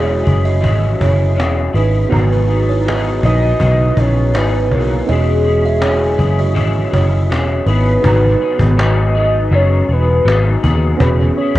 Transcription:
Already playing: E1 F#3 B3 C#4 E4 F#4 G#4
0.08 cajon slap
0.23 F#1 C#4 E4 G#4, cajon bass
0.45 F#4 D#5, cajon slap
0.61 G#1 E3 F#3 C#4 E4 G#4, cajon bass, cajon slap
0.98 F#1 E4 G#4 C#5, cajon bass
1.03 C#4
1.20 cajon slap
1.35 E1 F#3 C#4 E4 G#4
1.40 cajon slap
1.58 cajon slap
1.73 G#1 C#4 D#4 E4 G#4 B4, cajon slap
1.95 cajon slap
2.09 G#1 G#2 D#3 F#3 B3 D#4 F#4 G#4, cajon bass
2.14 A#5
2.32 D#4 B4
2.47 F#3 B3 D#4 G#4, cajon slap
2.68 E4 C#5, cajon slap
2.85 F#3 B3 D#4 G#4 D#5, cajon slap
2.89 F#4
3.05 cajon slap
3.22 A#1 F#3 B3 D#4 G#4 B4 D#5, cajon bass
3.43 cajon slap
3.59 B1 G#2 D#3 F#3 B3 D#4 G#4, cajon bass, cajon slap
3.97 A#1 F#3 B3 D#4 E4 G#4 C#5, cajon bass
4.16 cajon slap
4.34 G#1 F#3 B3 D#4 G#4 B4, cajon slap
4.38 B4
4.53 cajon slap
4.71 B1 B3 D#4 E4 G#4 A#4 C#5, cajon bass
4.76 F#3
4.90 cajon slap
5.06 E1 E3 F#3 B3 C#4 F#4 G#4 D#5, cajon slap
5.11 C#4 E4 G#4
5.26 cajon slap
5.44 C#4 E4 G#4, cajon slap
5.63 G#4 E5, cajon slap
5.80 F#3 C#4 E4 G#4 C#5, cajon slap
5.99 cajon slap
6.18 F#1 E4 G#4, cajon bass
6.22 C#4
6.38 F#4 D#5, cajon slap
6.54 G#1 E3 F#3 C#4 E4 G#4, cajon bass, cajon slap
6.76 cajon slap
6.90 F#1 E4 G#4 C#5, cajon bass
6.95 C#4 E4, cajon slap
7.12 cajon slap
7.29 E1 F#3 C#4 E4 G#4, cajon slap
7.66 G#1 D#4 E4 G#4 B4, cajon slap
7.70 C#4
7.87 cajon slap
8.02 G#1 G#2 D#3 F#3 B3 D#4 F#4, cajon bass
8.06 G#4 A#5
8.22 cajon slap
8.41 B3 D#4 G#4, cajon slap
8.45 F#3
8.59 G#1, cajon bass
8.77 F#3 B3 D#4 G#4 D#5, cajon slap
8.97 cajon slap
9.15 F#3 B3 D#4 G#4, cajon slap
9.34 cajon slap
9.51 F#1 G#2 D#3 F#3 B3 D#4 G#4 C#5, cajon slap
9.71 cajon slap
9.89 E1 B3 D#4 G#4, cajon slap
9.91 F#3 B4, cajon slap
10.08 cajon slap
10.25 G#1 F#3 B3 D#4, cajon slap
10.29 G#4
10.45 cajon slap
10.63 D#2 B3 D#4 G#4, cajon bass
10.67 F#3
10.83 cajon slap
10.97 E1 E3 F#3 B3 C#4 F#4 B4, cajon bass
11.01 C#4 E4 G#4
11.19 cajon slap
11.37 E4 G#4 C#5, cajon slap
11.41 C#4
11.55 E1, cajon bass

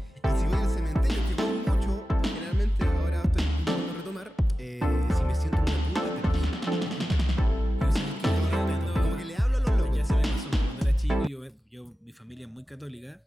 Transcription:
0.24 G1 G3 C4 E4 A4
0.52 A1 G3 C4 E4 A4, kick
0.95 A1 G3 C4 E4 A4, kick
1.10 snare
1.38 G3 C4 E4 A4, snare
1.67 A1 G3 C4 E4 A4, kick
2.10 G3 C4 E4 A4, kick
2.24 snare
2.53 G1
2.81 D2 F3 C4 D4 A4, kick
3.24 D2, kick
3.38 snare
3.67 F3 C4 D4 A4, snare
4.39 kick
4.81 C2 F3 C4 D4 A4
5.10 D2 F3 C4 D4 A4, kick
5.52 D2 F3 C4 D4 A4, kick
5.67 cross-stick, snare
5.95 F3 C4 D4 A4, snare
6.24 D2 F3 C4 D4 A4, kick, snare
6.34 snare
6.43 snare
6.53 snare
6.62 snare
6.67 F3 C4 D4 A4
6.72 snare
6.81 snare
6.91 snare
7.00 snare
7.10 C2, snare
7.19 snare
7.29 snare
7.38 A1 G3 C4 E4 A4, kick
7.81 A1 G3 C4 E4 A4, kick
7.95 snare
8.24 E2 G3 C4 E4 A4, snare
8.52 G3 C4 E4 A4
8.95 G3 C4 E4 A4, kick
9.38 G1
9.67 A1 G3 C4 E4 A4, kick, closed hi-hat
10.10 A1 G3 C4 E4 A4, kick
10.24 snare, closed hi-hat
10.52 G1, snare
10.81 A1, kick, closed hi-hat
11.09 G3 C4 E4 A4

